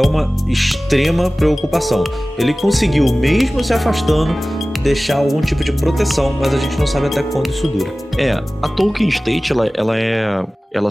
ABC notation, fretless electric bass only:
X:1
M:4/4
L:1/8
Q:"Swing 16ths" 1/4=89
K:F#dor
V:1 name="Fretless electric bass" clef=bass
F,,,4- F,,, E,,,3 | B,,,3 D,,4 z | C,,4- C,, B,,,3 | G,,,3 B,,,4 z |]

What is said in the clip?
uma extrema preocupação. Ele conseguiu, mesmo se afastando, deixar algum tipo de proteção, mas a gente não sabe até quando isso dura. É, a Tolkien State, ela, ela é. Ela